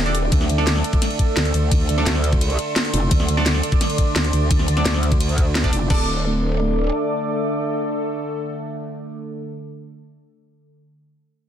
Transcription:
Already playing: D#1 D3 A3 C4 D4 A4 D5 D6
0.06 D4 A4 D5, closed hi-hat
0.15 open hi-hat
0.32 D2 A4, kick, closed hi-hat, ride bell
0.41 snare
0.50 closed hi-hat
0.58 D4 A4 D5, snare
0.67 snare, closed hi-hat, ride bell
0.76 snare
0.84 closed hi-hat
0.93 kick, closed hi-hat
1.02 snare, closed hi-hat, ride bell
1.11 closed hi-hat
1.19 C6, kick, closed hi-hat
1.37 D2, snare, closed hi-hat, ride bell
1.45 closed hi-hat
1.54 D2, open hi-hat
1.72 kick, closed hi-hat, ride bell
1.89 closed hi-hat
1.98 D4 A4 D5, snare
2.06 D2, snare, closed hi-hat, ride bell
2.15 snare
2.24 closed hi-hat
2.33 kick, closed hi-hat
2.41 closed hi-hat, ride bell
2.50 closed hi-hat
2.59 closed hi-hat
2.76 snare, closed hi-hat, ride bell
2.85 closed hi-hat
2.94 F1, open hi-hat
3.11 D2 D5, kick, closed hi-hat, ride bell
3.20 snare
3.29 closed hi-hat
3.37 D4 A4 D5, snare
3.46 snare, closed hi-hat, ride bell
3.55 snare
3.63 closed hi-hat
3.72 kick, closed hi-hat
3.81 snare, closed hi-hat, ride bell
3.90 closed hi-hat
3.98 kick, closed hi-hat
4.16 D2, snare, closed hi-hat, ride bell
4.24 closed hi-hat
4.33 D2, open hi-hat
4.51 kick, closed hi-hat, ride bell
4.59 snare
4.68 closed hi-hat
4.77 D4 A4 D5, snare, closed hi-hat
4.85 D2, snare, closed hi-hat, ride bell
4.94 snare
5.03 closed hi-hat
5.12 kick, closed hi-hat
5.20 closed hi-hat, ride bell
5.29 closed hi-hat
5.38 kick, closed hi-hat
5.55 snare, closed hi-hat, ride bell
5.64 D4 A4 D5, kick, closed hi-hat
5.73 F1, open hi-hat
5.90 D1 D3 A3 D4 A4 D5, kick, crash
5.95 A4
6.01 D5
6.06 D6

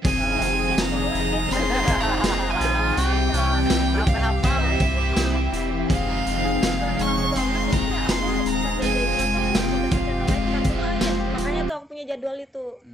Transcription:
0.02 F1 F2 C3 D#3 C4 D#4 G#4 C5 F5, kick, closed hi-hat
0.07 G#3 C4 F4 G#5
0.23 D#4
0.40 F1 C4, closed hi-hat
0.59 G#4
0.77 F1 D#4 A#5, snare, closed hi-hat, tambourine
0.96 G#4
1.14 F1 D#4, closed hi-hat
1.33 G#4
1.49 F1 D#3 G#3 C4 G#4 C6, closed hi-hat
1.54 F4
1.70 D#4
1.86 F1 G#3 C4 F4, kick, closed hi-hat
1.92 D#3
2.00 A#5
2.06 G#4
2.23 F1 D#4, snare, closed hi-hat, tambourine
2.42 G#4
2.50 G#5
2.60 A#1 D#4, closed hi-hat
2.79 G#4
2.95 C2 C3 E3 G3 C4 G4 G5, closed hi-hat
2.99 C4
3.03 G4
3.16 E4
3.33 C2 C4, closed hi-hat
3.52 G4
3.70 C2 E4, snare, closed hi-hat, tambourine
3.88 G4
4.07 C2 F5, kick, closed hi-hat
4.25 G4
4.43 C2 G3 C4 E4 G4 E5, kick, closed hi-hat
4.48 G4
4.62 E4
4.80 C2 C4 E4 G4, kick, closed hi-hat
4.85 C4
4.98 G4
5.16 C2 E4, snare, closed hi-hat, tambourine
5.34 G4
5.52 E1 E4, closed hi-hat
5.71 G4
5.88 F1 F2 C3 D#3 G#3 C4 D#4 G#4 F5, kick, closed hi-hat
5.93 G#3 C4 F5
5.97 F4
6.08 D#4
6.26 F1 C4, closed hi-hat
6.44 G#4
6.62 F1 D#4, snare, closed hi-hat, tambourine
6.81 G#4
6.99 F1 D#4 C#6, closed hi-hat
7.18 G#4
7.35 F1 D#3 G#3 C4 G#4 C6, closed hi-hat
7.40 F4
7.54 D#4
7.71 F1 G#3 C4 F4 A#5, kick, closed hi-hat
7.76 D#3
7.91 G#4
8.08 F1 D#4 C6, snare, closed hi-hat, tambourine
8.27 G#4
8.45 D#1 D#4 A#5, closed hi-hat
8.64 G#4
8.80 F1 F2 C3 F3 G#3 F4 F5 G#5, closed hi-hat
8.85 G#3 C4
9.01 F4
9.19 F1 C4, closed hi-hat
9.37 G4
9.55 F1 F4 G5, snare, closed hi-hat, tambourine
9.73 G4
9.91 F1 F4 F5, kick, closed hi-hat
10.10 G4
10.27 F1 F3 G#3 C4 G4, kick, closed hi-hat
10.33 G4
10.46 F4
10.64 F1 C4 G4, kick, closed hi-hat
10.68 F3 G#3
10.82 G4
11.01 F1 F4, snare, closed hi-hat, tambourine
11.19 G4
11.38 D#1 F4, closed hi-hat
11.56 G4

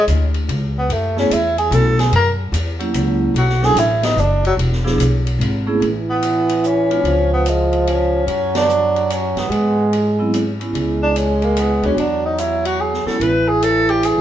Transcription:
0.08 D2, hi-hat pedal, ride
0.34 ride
0.48 C#2, ride
0.78 B3
0.89 F#2, ride
0.93 A3
1.16 A3 B3 C#4 E4 G#4, snare
1.30 E2 E4, hi-hat pedal, ride
1.58 G#4, ride
1.71 B1 A3 B3 C#4 E4 F#4 A4, hi-hat pedal, ride
1.99 G#4, snare, ride
2.12 F#2 A#4, ride
2.52 E2, hi-hat pedal, ride
2.79 F#3 A#3 C#4 E4 G4, ride
2.94 C#2, hi-hat pedal, ride
3.34 B1 F#4, ride
3.49 snare
3.62 F#3 C#4 D4 E4 G#4 A4, snare
3.75 A1 E4, hi-hat pedal, ride
4.03 D#4, snare, ride
4.16 F#1 D4, hi-hat pedal
4.45 F#3, ride
4.57 E1, ride
4.72 snare
4.84 F3 B3 D4 E4 G#4, snare
4.98 B1, hi-hat pedal, ride
5.27 ride
5.39 G#1, ride
5.66 A3 B3 C#4 E4 G#4
5.80 A1 E3, ride
6.10 B3
6.23 hi-hat pedal, ride
6.49 ride
6.64 C#4, hi-hat pedal
6.90 G#3 B3 D4 F4, ride
7.03 C#2 F3, ride
7.33 B3
7.46 G#3, hi-hat pedal, ride
7.73 ride
7.87 C#4, ride
8.27 F#2 F#3, ride
8.55 D4, snare, ride
8.69 hi-hat pedal
8.96 ride
9.10 C#4, hi-hat pedal, ride
9.36 G2 B3, snare, ride
9.49 G#2 G#3, ride
9.93 ride
10.19 F#3 B3 C4 E4
10.34 hi-hat pedal, ride
10.60 G#3 B3 C#4 E4, ride
10.73 C#2 G#3, ride
11.03 D4
11.16 C#4, hi-hat pedal, ride
11.42 A#3, ride
11.57 B3, hi-hat pedal, ride
11.83 D2 G#3 B3 C#4 D4 F#4, ride
11.96 E2 F#3 D4, ride
12.25 D#4
12.38 E4, hi-hat pedal, ride
12.65 F#4, ride
12.81 G#4
12.93 snare
13.06 G#3 B3 C#4 E4 A4, muted upright bass stroke, snare
13.20 A1 E3 B4, ride
13.48 G#4
13.62 A4, hi-hat pedal, ride
13.89 G4, ride
14.03 G#4, hi-hat pedal, ride
14.16 B1

